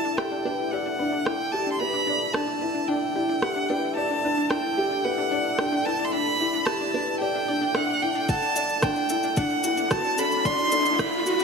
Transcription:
Already playing: felt piano D4 E4, ambient pad E4 A4 D5 E5, violin A5
0.05 synth arpeggio sound D4
0.17 felt piano G4, synth arpeggio sound B4, violin G5, cross-stick
0.32 synth arpeggio sound D4
0.45 synth arpeggio sound D4, felt piano B4
0.71 synth arpeggio sound G4, felt piano D5, violin F#5
0.86 synth arpeggio sound D4
0.99 felt piano D4, synth arpeggio sound B4
1.12 synth arpeggio sound D4
1.25 synth arpeggio sound D4, felt piano E4, violin G5, cross-stick
1.52 synth arpeggio sound G4, felt piano G4, violin A5
1.67 synth arpeggio sound D4
1.72 violin C6
1.79 synth arpeggio sound B4, felt piano B4, violin B5
1.94 synth arpeggio sound D4
2.07 synth arpeggio sound D4, felt piano D5
2.33 felt piano D4, synth arpeggio sound G4, violin A5, cross-stick
2.48 synth arpeggio sound D4
2.61 felt piano E4, synth arpeggio sound B4
2.75 synth arpeggio sound D4
2.88 synth arpeggio sound D4, felt piano D4, violin G5
3.16 felt piano E4, synth arpeggio sound G4
3.29 synth arpeggio sound D4
3.42 felt piano G4, synth arpeggio sound B4, violin F#5, cross-stick
3.56 synth arpeggio sound D4
3.69 synth arpeggio sound D4, felt piano B4, violin G5
3.95 synth arpeggio sound G4, felt piano D5, violin A5
4.11 synth arpeggio sound D4
4.24 felt piano D4, synth arpeggio sound B4
4.38 synth arpeggio sound D4
4.50 synth arpeggio sound D4, felt piano E4, violin G5, cross-stick
4.78 synth arpeggio sound G4, felt piano G4
4.91 synth arpeggio sound D4
5.04 synth arpeggio sound B4, felt piano B4, violin F#5
5.18 synth arpeggio sound D4
5.31 synth arpeggio sound D4, felt piano D5
5.58 felt piano D4, synth arpeggio sound G4, violin G5, cross-stick
5.73 synth arpeggio sound D4
5.85 felt piano E4, synth arpeggio sound B4, violin A5
5.99 synth arpeggio sound D4
6.05 violin C6
6.12 felt piano D4, synth arpeggio sound D4, violin B5
6.40 felt piano E4, synth arpeggio sound G4
6.54 synth arpeggio sound D4
6.65 felt piano G4, synth arpeggio sound B4, violin A5, cross-stick
6.81 synth arpeggio sound D4
6.94 synth arpeggio sound D4, felt piano B4
7.20 synth arpeggio sound G4, felt piano D5, violin G5
7.35 synth arpeggio sound D4
7.48 felt piano D4, synth arpeggio sound D5
7.62 synth arpeggio sound D4
7.75 felt piano D4, synth arpeggio sound E5, violin F#5, cross-stick
8.02 synth arpeggio sound D4, felt piano E4, violin G5
8.15 synth arpeggio sound D4
8.29 ambient pad E4, synth arpeggio sound A4, felt piano F#5, violin A5, kick, riser, shaker
8.38 synth arpeggio sound D4, ambient pad D5
8.42 shaker
8.49 ambient pad A4
8.56 synth arpeggio sound D4, felt piano D5, shaker
8.69 shaker
8.82 felt piano D4, synth arpeggio sound F#4, violin G5, kick, cross-stick, shaker
8.96 synth arpeggio sound D4, shaker
9.09 felt piano E4, synth arpeggio sound A4, shaker
9.23 synth arpeggio sound D4, shaker
9.32 ambient pad F#5
9.37 felt piano D4, synth arpeggio sound D4, violin F#5, kick, shaker
9.50 shaker
9.63 felt piano E4, synth arpeggio sound F#4, shaker
9.77 synth arpeggio sound D4, shaker
9.91 felt piano F#4, synth arpeggio sound A4, violin A5, kick, cross-stick, shaker
10.04 synth arpeggio sound D4, shaker
10.18 synth arpeggio sound D4, felt piano A4, violin B5, shaker
10.32 shaker
10.45 synth arpeggio sound F#4, felt piano D5, violin C6, kick, shaker
10.58 synth arpeggio sound D4, shaker
10.72 felt piano D4, synth arpeggio sound A4, shaker
10.85 synth arpeggio sound D4, shaker
10.99 synth arpeggio sound D4, felt piano E4, violin B5, kick, cross-stick, shaker
11.13 shaker
11.26 felt piano F#4, synth arpeggio sound F#4, shaker
11.40 shaker

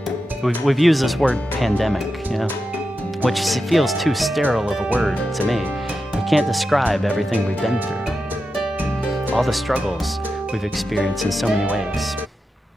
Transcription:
Already playing: upright bass G2, steel-string acoustic guitar G3 A#3 D4 A4
0.06 high bongo, high conga, maracas
0.30 upright bass A#2, cuban tres D4, high bongo, high conga, claves, maracas
0.54 muted steel-string acoustic guitar stroke, high bongo, high conga, maracas
0.79 cuban tres G4, high bongo, high conga, maracas
1.03 upright bass C2, steel-string acoustic guitar G3 A#3 D4 A4, cuban tres D4, high bongo, low bongo, high conga, claves, maracas
1.27 steel-string acoustic guitar G3 A#3 D4 A4, high conga, maracas
1.51 steel-string acoustic guitar C3 G3 C4 D4 G4, cuban tres C4, high bongo, high conga, maracas
1.76 steel-string acoustic guitar G3 C4 D4 G4, high bongo, high conga, maracas
2.00 cuban tres G4, high bongo, high conga, claves, maracas
2.25 upright bass G2, high bongo, high conga, maracas
2.49 cuban tres C4, muted steel-string acoustic guitar stroke, high bongo, high conga, maracas
2.73 cuban tres G4, high bongo, high conga, claves, maracas
2.98 upright bass G2, steel-string acoustic guitar G3 C4 D4 G4, high conga, maracas
3.22 steel-string acoustic guitar G3 C4 D4 G4, cuban tres G4, low bongo, high conga, maracas
3.46 steel-string acoustic guitar D3 G3 A#3 D4 A4, cowbell, high conga, claves, maracas
3.71 steel-string acoustic guitar G3 A#3 D4 A4, cuban tres G4, trumpet A4, nylon-string guitar F5, high conga, maracas
3.95 cowbell, high conga, maracas
4.19 upright bass D2, trumpet G4, nylon-string guitar D#5, cowbell, high conga, low conga, claves, maracas
4.43 muted steel-string acoustic guitar stroke, cowbell, high conga, low conga, maracas
4.68 cuban tres G4, trumpet G4, nylon-string guitar D5, high conga, maracas
4.92 upright bass C2, steel-string acoustic guitar G3 A#3 D4 A4, cowbell, high conga, claves, maracas
5.16 steel-string acoustic guitar G3 A#3 D4 A4, trumpet G4, cuban tres G4, nylon-string guitar C5, cowbell, high conga, maracas
5.40 steel-string acoustic guitar C3 G3 C4 D4 G4, cuban tres C4, cowbell, high conga, maracas
5.64 steel-string acoustic guitar G3 C4 D4 G4, high conga, maracas
5.89 cuban tres C5, cowbell, high conga, claves, maracas
6.13 upright bass G2, cuban tres G4, high conga, maracas
6.37 muted steel-string acoustic guitar stroke, cowbell, high conga, maracas
6.61 cuban tres C5, high conga, claves, maracas
6.85 upright bass G2, steel-string acoustic guitar G3 C4 D4 G4, cowbell, high conga, maracas
7.09 steel-string acoustic guitar G3 C4 D4 G4, cuban tres D4, cowbell, high conga, maracas
7.33 steel-string acoustic guitar D3 G3 A#3 D4 A4, cowbell, high conga, claves, maracas
7.57 steel-string acoustic guitar G3 A#3 D4 A4, cuban tres G4, trumpet A4, nylon-string guitar F5, high conga, maracas
7.82 cowbell, high conga, maracas
8.06 upright bass D2, trumpet G4, nylon-string guitar D#5, cowbell, high conga, low conga, claves, maracas
8.30 muted steel-string acoustic guitar stroke, cowbell, high conga, low conga, maracas
8.40 trumpet F#4, nylon-string guitar D5
8.54 cuban tres G4, trumpet G4, nylon-string guitar D5, high conga, maracas
8.79 upright bass C2, steel-string acoustic guitar G3 A#3 D4 A4, cowbell, high conga, claves, maracas
9.03 steel-string acoustic guitar G3 A#3 D4 A4, cuban tres G4, trumpet G4, nylon-string guitar C5, cowbell, high conga, maracas
9.27 steel-string acoustic guitar C3 G3 C4 D4 G4, cuban tres C4, cowbell, high conga, maracas
9.51 steel-string acoustic guitar G3 C4 D4 G4, high conga, maracas
9.76 cuban tres C5, cowbell, high conga, claves, maracas
10.00 upright bass D2, cuban tres G4, high conga, maracas
10.24 muted steel-string acoustic guitar stroke, cowbell, high conga, maracas
10.49 cuban tres C5, high conga, claves, maracas
10.72 upright bass G1, steel-string acoustic guitar G3 C4 D4 G4, cowbell, high conga, maracas
10.95 steel-string acoustic guitar G3 C4 D4 G4, cuban tres D4, cowbell, maracas
11.20 steel-string acoustic guitar D3 G3 A#3 D4 A4, cowbell, high conga, claves, maracas
11.45 steel-string acoustic guitar G3 A#3 D4 A4, cuban tres G4, trumpet A4, nylon-string guitar F5, high conga, maracas
11.69 cowbell, high conga, maracas
11.93 upright bass D2, trumpet G4, nylon-string guitar D#5, cowbell, high conga, low conga, claves, maracas
12.17 muted steel-string acoustic guitar stroke, cowbell, high conga, maracas

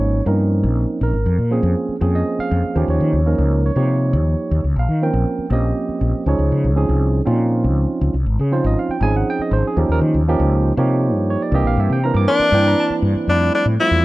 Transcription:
Already playing: fretless electric bass G#1, tine electric piano F3 G#3 A#3 C#4 D#4 C#5
0.26 fretless electric bass G2, tine electric piano F3 A#3 C4 C#4 D#4 A#4
0.64 fretless electric bass A#1
1.01 fretless electric bass A#1, tine electric piano A#4
1.13 fretless electric bass G#1
1.26 fretless electric bass F2
1.38 fretless electric bass A#2
1.51 tine electric piano F3 A#3 C4 C#4 G#4
1.63 fretless electric bass F2
1.89 muted fretless electric bass stroke
2.01 fretless electric bass F2, tine electric piano F3 A#3 C4 C#4 G#4
2.15 tine electric piano D#5
2.39 tine electric piano F5, muted fretless electric bass stroke
2.51 fretless electric bass F2
2.63 muted fretless electric bass stroke
2.76 fretless electric bass D#2, tine electric piano F3 A#3 C#4 D#4 G4
2.88 fretless electric bass D#2, tine electric piano C#5
3.00 fretless electric bass D#3
3.13 fretless electric bass D#2
3.25 tine electric piano F3 A#3 C#4 D#4 A#4
3.38 fretless electric bass C#2
3.66 tine electric piano C#5
3.76 fretless electric bass C3, tine electric piano F3 A#3 D#4 G4 C#5
4.13 fretless electric bass D#2
4.51 fretless electric bass D#2
4.64 fretless electric bass C#2
4.76 fretless electric bass A#1, tine electric piano F5
4.89 fretless electric bass D#3
5.02 tine electric piano F3 A#3 C4 C#4 A#4 G5
5.13 fretless electric bass A#1
5.38 muted fretless electric bass stroke
5.50 fretless electric bass A#1, tine electric piano F3 A#3 C4 C#4 G4 D#5
5.89 muted fretless electric bass stroke
6.01 fretless electric bass A#1
6.13 muted fretless electric bass stroke
6.26 fretless electric bass C#2, tine electric piano F3 G#3 C#4 D#4 G#4 C#5
6.39 fretless electric bass C#2
6.52 fretless electric bass C#3
6.64 fretless electric bass C#2
6.76 tine electric piano F3 C4 C#4 D#4 G#4
6.89 fretless electric bass C2
7.25 fretless electric bass A#2, tine electric piano F3 C4 C#4 D#4 F4
7.64 fretless electric bass C#2
8.01 fretless electric bass C#2
8.14 fretless electric bass C2
8.26 fretless electric bass G#1
8.39 fretless electric bass C#3, tine electric piano G#4
8.51 tine electric piano F3 C4 C#4 D#4 F4 C5
8.64 fretless electric bass G#1, tine electric piano D#5
8.79 tine electric piano F5
8.89 tine electric piano G5, muted fretless electric bass stroke
9.01 fretless electric bass G#1, tine electric piano F3 C4 C#4 D#4 G#4 G#5
9.17 tine electric piano F#5
9.30 tine electric piano G5
9.39 tine electric piano D#5, muted fretless electric bass stroke
9.51 fretless electric bass G#1, tine electric piano C5
9.64 tine electric piano G#4, muted fretless electric bass stroke
9.77 fretless electric bass D#2, tine electric piano F3 A#3 C#4 D#4 G4
9.89 fretless electric bass D#2, tine electric piano A#4
10.01 fretless electric bass D#3
10.14 fretless electric bass D#2
10.28 tine electric piano F3 A#3 C#4 D#4 G4
10.40 fretless electric bass C#2
10.77 fretless electric bass C3, tine electric piano F3 A#3 D#4 G4 C#5
11.14 fretless electric bass G2
11.30 tine electric piano C#5
11.42 tine electric piano D5
11.52 fretless electric bass C2, tine electric piano E3 A#3 C4 D4 G4 D#5
11.64 fretless electric bass A#1, tine electric piano F5
11.77 fretless electric bass G2, tine electric piano E5
11.90 fretless electric bass C3, tine electric piano G5
12.04 tine electric piano E3 A#3 C4 D4 A#4 A#5
12.14 fretless electric bass G2, tine electric piano D6
12.28 tenor saxophone D4, tine electric piano C6
12.39 tine electric piano E5, muted fretless electric bass stroke
12.52 fretless electric bass G2, tine electric piano E3 A#3 C4 D4 E4 G5
12.68 tine electric piano A#5
12.80 tine electric piano A5
12.90 muted fretless electric bass stroke
13.02 fretless electric bass G2
13.15 muted fretless electric bass stroke
13.28 fretless electric bass F2, tine electric piano F3 G3 A3 C4 E4, tenor saxophone D4
13.55 tenor saxophone D4
13.65 fretless electric bass A2
13.80 tine electric piano F3 G3 A3 C4 F4, tenor saxophone E4
13.91 fretless electric bass E2

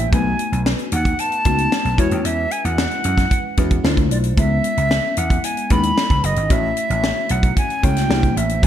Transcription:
Already playing: fm electric piano A#3 D4 E4 G4 C5, flute E5
0.12 slap bass B1, fm electric piano A3 B3 D#4 F#4 B4, flute G#5, kick, closed hi-hat
0.39 closed hi-hat
0.52 slap bass B1, closed hi-hat
0.66 snare
0.79 closed hi-hat
0.92 slap bass D#2, flute F#5, closed hi-hat
1.05 kick, closed hi-hat
1.19 flute A5, closed hi-hat
1.32 closed hi-hat
1.45 slap bass C#2, fm electric piano A3 B3 D#4 F#4 B4, kick, closed hi-hat
1.58 closed hi-hat
1.72 snare
1.85 slap bass B1, closed hi-hat
1.98 slap bass E2, fm electric piano G#3 C#4 E4 F#4 B4, flute C#5, kick, closed hi-hat
2.11 slap bass D#2, closed hi-hat
2.25 slap bass E2, flute E5, closed hi-hat
2.51 flute G#5, closed hi-hat
2.65 slap bass E2, flute F#5, closed hi-hat
2.78 snare
2.91 closed hi-hat
3.04 slap bass F#2, closed hi-hat
3.18 kick, snare, closed hi-hat
3.31 kick, closed hi-hat
3.57 slap bass E2, fm electric piano G#3 C#4 E4 F#4 B4, kick, closed hi-hat
3.71 kick, closed hi-hat
3.83 slap bass D2, fm electric piano A3 D4 E4 F4 C5, snare
3.97 kick, closed hi-hat
4.11 slap bass B1, flute D5, closed hi-hat
4.24 closed hi-hat
4.37 slap bass C#2, fm electric piano G#3 B3 C#4 E4 B4, flute E5, kick, closed hi-hat
4.64 closed hi-hat
4.77 slap bass C#2, closed hi-hat
4.91 snare
5.17 slap bass E2, flute F#5, closed hi-hat
5.30 kick, closed hi-hat
5.44 flute G#5, closed hi-hat
5.57 closed hi-hat
5.70 slap bass D#2, fm electric piano G#3 C#4 D#4 E4 B4, flute B5, kick, closed hi-hat
5.83 closed hi-hat
5.98 snare
6.10 slap bass C#2, kick, closed hi-hat
6.23 slap bass F#1, flute D#5, closed hi-hat
6.36 slap bass G#1, closed hi-hat
6.49 slap bass A1, fm electric piano A3 C#4 E4 F#4 C#5, flute E5, kick, closed hi-hat
6.77 closed hi-hat
6.90 slap bass A1, closed hi-hat
7.04 snare
7.29 slap bass B1, flute F#5, closed hi-hat
7.43 kick, closed hi-hat
7.57 flute G#5, kick, closed hi-hat
7.70 closed hi-hat
7.82 slap bass C#2, fm electric piano A3 C#4 E4 F#4 C#5, flute G5, kick, closed hi-hat
7.97 snare, closed hi-hat
8.09 slap bass C2, fm electric piano A#3 D4 E4 G4 C5, snare
8.23 kick, closed hi-hat
8.37 slap bass A1, flute E5, closed hi-hat
8.49 closed hi-hat
8.62 slap bass B1, fm electric piano A3 B3 D#4, kick, closed hi-hat

